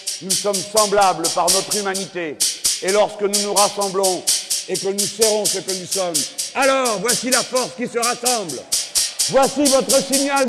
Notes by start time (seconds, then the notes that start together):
0.07 shaker
0.30 shaker
0.54 shaker
0.77 shaker
1.01 shaker
1.25 shaker
1.48 shaker
1.71 shaker
1.95 shaker
2.41 shaker
2.65 shaker
2.88 shaker
3.34 shaker
3.57 shaker
3.81 shaker
4.04 shaker
4.28 shaker
4.51 shaker
4.75 shaker
4.99 shaker
5.22 shaker
5.45 shaker
5.68 shaker
5.92 shaker
6.15 shaker
6.39 shaker
6.62 shaker
6.85 shaker
7.09 shaker
7.32 shaker
7.56 shaker
8.03 shaker
8.26 shaker
8.49 shaker
8.73 shaker
8.96 shaker
9.20 shaker
9.43 shaker
9.66 shaker
9.90 shaker
10.13 shaker
10.37 shaker